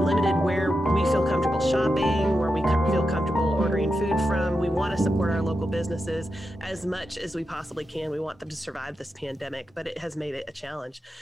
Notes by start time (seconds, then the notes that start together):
Already playing: F2 D4 G4 D5 B5
0.12 B5
0.26 G5
0.41 D5
0.57 G4
0.66 D4 B5
0.86 D#2 C6
1.00 C5
1.06 C4
1.16 G4
1.32 C6
1.45 G5
1.60 C5
1.64 C4
1.73 G4
1.83 D#3 C6
2.02 D2 A5
2.19 D5
2.23 A3
2.34 F#4
2.48 A5
2.64 D#2 C6
2.82 C5
2.88 G3
2.98 G4
3.17 C6
3.35 D2 A#5
3.53 D5
3.59 G3
3.73 G4
3.91 A#5
4.11 D2 A5
4.31 C5
4.41 A3
4.55 F#4
4.77 A5
4.98 G1 D2 G3 A#3 D4 G4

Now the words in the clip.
limited where we feel comfortable shopping where we co- feel comfortable ordering food from we want to mm-hmm. support our local businesses as much as we possibly can we want them to survive this pandemic but it has made it a challenge